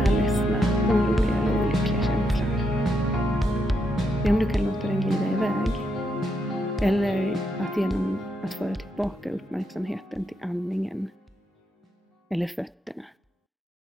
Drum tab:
HH |x-x-x-x-|x-x-x-x-|x-x-x-x-|x-x-x-x-|
SD |--o---o-|--o---o-|--o---o-|--o---o-|
BD |o---o---|o---oo-o|o---o---|o---o--o|

HH |x-x-x-x-|x-x-x-x-|
SD |--o---o-|--o---o-|
BD |o---o---|o---oo-o|